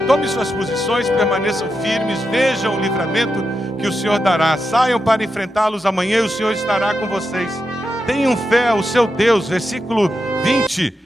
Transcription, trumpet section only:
Already playing: B4 G5
1.02 B4 G5
1.69 C5 G5
3.77 C5 G5
5.93 C5
7.32 G4
7.65 G4
7.83 A#4
7.99 A4
10.02 C5

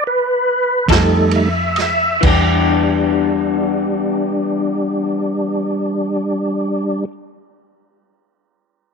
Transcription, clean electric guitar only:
0.90 F3 C4 D#4 A4
2.21 E3 B3
2.27 D4 G4

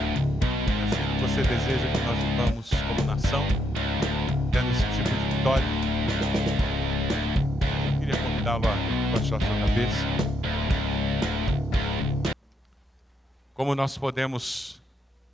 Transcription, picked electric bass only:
Already playing: D1
0.16 C#1
0.42 B1
0.67 G#1
0.93 C#1
1.44 D1
1.95 C#1
2.73 C#1
2.98 C#1
3.24 G1
3.50 C#1
3.74 C#1
4.00 D1
4.27 C#1
4.53 B1
4.79 G#1
5.03 C#1
5.56 D1
6.07 C#1
6.59 C#1
7.11 D1
7.36 C#1
7.62 C#1
7.88 C#1
8.14 D1
8.40 C#1
8.64 C#1
8.90 B1
9.17 C#1
9.42 G#1
9.93 C#1
10.19 C#1
10.44 D1
10.70 C#1
11.22 D1
11.48 C#1
11.74 C#1
12.01 C#1
12.26 D1

